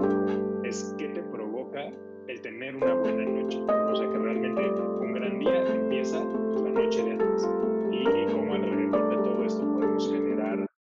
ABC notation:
X:1
M:3/4
L:1/16
Q:1/4=68
K:Fmix
V:1 name="Felt piano"
G8 z4 | c4 e4 d4 | c6 B2 A4 | B4 d4 A4 |]
V:2 name="Felt piano"
[G,,G,A,D]12 | F,, A, G F A, G A, F G, F A, G, | F,, A, G F A, G A, F G, F A, G, | G,, A, G, D A, G, A, D G, D A, G, |]